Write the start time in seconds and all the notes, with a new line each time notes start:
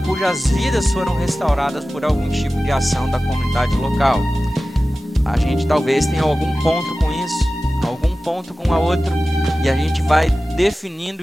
Already playing: D2 G3 A#3 D4 D#4 F4 G4
0.04 C6, closed hi-hat
0.25 snare, closed hi-hat
0.45 C2 E3 G3 A#3 C4 A#5, kick, closed hi-hat
0.51 G4
0.66 closed hi-hat
0.86 kick, closed hi-hat
1.07 A#1 C5, closed hi-hat
1.28 G4 A#4, snare, closed hi-hat
1.48 E4 G4, kick, closed hi-hat
1.68 C4 E4, closed hi-hat
1.89 C4, closed hi-hat
2.07 F1 F3 G#3 C4, kick, closed hi-hat
2.11 D#4 G#4 F5
2.30 closed hi-hat
2.50 closed hi-hat
2.54 G5
2.71 closed hi-hat
2.91 snare, closed hi-hat
3.12 closed hi-hat
3.32 C6, closed hi-hat
3.52 snare, closed hi-hat
3.71 A#1 F3 G#3 A#3 A#5, kick, closed hi-hat
3.76 D4 G4
3.84 G#4
3.94 closed hi-hat
4.14 A#1, closed hi-hat
4.35 closed hi-hat
4.55 muted fingered electric bass stroke, snare, closed hi-hat
4.76 C2, kick, closed hi-hat
4.96 closed hi-hat
5.15 D2, kick, closed hi-hat
5.36 D#2 F3 A#3 D4 F5, kick, closed hi-hat
5.40 D#4 G4
5.58 closed hi-hat
5.77 G5, closed hi-hat
5.99 D2, closed hi-hat
6.17 snare, clap, closed hi-hat
6.41 closed hi-hat
6.58 C6, closed hi-hat
6.81 snare, closed hi-hat
6.99 A#5, kick, closed hi-hat
7.21 closed hi-hat
7.41 muted fingered electric bass stroke, kick, closed hi-hat
7.62 C2, closed hi-hat
7.82 snare, clap, closed hi-hat
8.04 kick, closed hi-hat
8.24 closed hi-hat
8.44 closed hi-hat
8.62 D#2 F3 A#3 D4 F5, kick, closed hi-hat
8.67 D#4 G4
8.86 closed hi-hat
9.06 G5, closed hi-hat
9.26 closed hi-hat
9.45 snare, clap, closed hi-hat
9.69 closed hi-hat
9.88 closed hi-hat
10.08 F5, closed hi-hat
10.29 A#1, kick, closed hi-hat
10.50 closed hi-hat
10.69 muted fingered electric bass stroke, closed hi-hat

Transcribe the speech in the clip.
cujas vidas foram restauradas por algum tipo de ação da comunidade local. A gente talvez tenha algum ponto com isso, algum ponto com a outro, e a gente vai definindo